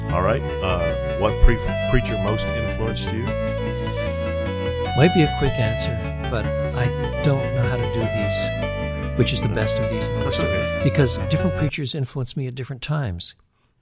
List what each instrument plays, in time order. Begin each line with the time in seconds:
Already playing: clean electric guitar C#4 E4 A4
0.09 picked electric bass D2, clean electric guitar D3, violin C#5
0.29 picked electric bass D2, clean electric guitar F#4
0.41 violin B4
0.49 picked electric bass D2, clean electric guitar A3
0.70 picked electric bass B1, clean electric guitar A4
0.79 clean electric guitar B4, violin D5
0.89 clean electric guitar F#4, violin C#5
1.10 clean electric guitar A3
1.28 picked electric bass A1, clean electric guitar F#4, violin B4
1.49 picked electric bass F#1, clean electric guitar B4
1.68 picked electric bass G1, clean electric guitar G3, violin E5
1.88 picked electric bass G1, clean electric guitar G4
2.08 picked electric bass A1, clean electric guitar D4, violin E5
2.27 picked electric bass A1, clean electric guitar B4, violin D5
2.47 picked electric bass D2, clean electric guitar G4
2.67 picked electric bass B1, clean electric guitar D4
2.87 picked electric bass B1, clean electric guitar G4
3.07 picked electric bass F#2, clean electric guitar A4
3.17 clean electric guitar B4
3.27 picked electric bass A1, clean electric guitar A3, violin C#5
3.46 picked electric bass A1, clean electric guitar C#4
3.58 violin B4
3.66 picked electric bass B1, clean electric guitar E4
3.86 picked electric bass A1, clean electric guitar B4
3.96 violin D5
4.06 picked electric bass E2, clean electric guitar C#4, violin C#5
4.26 picked electric bass E2, clean electric guitar E4
4.46 picked electric bass F#2, clean electric guitar C#4, violin B4
4.66 picked electric bass E1, clean electric guitar B4
4.85 picked electric bass F#1, clean electric guitar F#2, violin F#5
5.06 picked electric bass F#1, clean electric guitar C#4
5.25 picked electric bass B1, clean electric guitar A3
5.45 picked electric bass A1, clean electric guitar A4, violin E5
5.64 picked electric bass C#2, clean electric guitar C#4
5.85 picked electric bass E2, clean electric guitar A3
6.04 picked electric bass D2, clean electric guitar C#4
6.24 picked electric bass C#2, clean electric guitar G4
6.35 clean electric guitar A4
6.44 picked electric bass D2, clean electric guitar D3, violin C#5
6.64 picked electric bass D2, clean electric guitar F#4
6.74 violin B4
6.84 picked electric bass D2, clean electric guitar B3
7.03 picked electric bass B1, clean electric guitar A4
7.12 violin D5
7.23 picked electric bass A1, clean electric guitar F#4, violin C#5
7.43 picked electric bass A1, clean electric guitar B3
7.62 picked electric bass B1, clean electric guitar F#4, violin B4
7.82 picked electric bass F#1, clean electric guitar A4
8.01 picked electric bass G1, clean electric guitar G3, violin E5
8.22 picked electric bass G1, clean electric guitar D4
8.42 picked electric bass A1, clean electric guitar B3
8.62 picked electric bass G1, clean electric guitar A4, violin D5
8.82 picked electric bass D2, clean electric guitar D4
9.01 picked electric bass C#2, clean electric guitar B3
9.22 picked electric bass B1, clean electric guitar D4
9.41 picked electric bass A1, clean electric guitar A4
9.61 picked electric bass A1, clean electric guitar A3, violin C#5
9.81 picked electric bass A1, clean electric guitar E4
9.92 violin B4
10.01 picked electric bass A1, clean electric guitar C#4
10.21 picked electric bass E1, clean electric guitar B4
10.32 violin D5
10.41 picked electric bass E2, clean electric guitar E4
10.60 picked electric bass E2, clean electric guitar C#4
10.80 picked electric bass F#2, clean electric guitar E4, violin C#5
11.00 picked electric bass E1, clean electric guitar B4, violin B4
11.20 picked electric bass F#1, clean electric guitar F#2, violin C#5
11.39 picked electric bass F#1, clean electric guitar F#4
11.59 picked electric bass A1, clean electric guitar A3